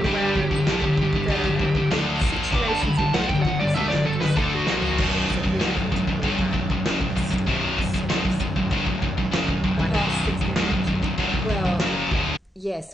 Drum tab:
CC |x---x---x---x---|x---x-----------|x---x---x---x---|x---x---x---x---|
SD |----o-------o---|----o----o-o--o-|----o-------o---|----o-------o---|
T1 |----------------|--------o-------|----------------|----------------|
FT |----------------|---------------o|----------------|----------------|
BD |o-oo-ooooooo--o-|o-oo-oo-----o---|o-oo-ooooooo-ooo|o-oo-ooooooo-ooo|

CC |x---x---x---x---|
SD |----o-------o---|
T1 |----------------|
FT |----------------|
BD |o-oo-ooooooo--o-|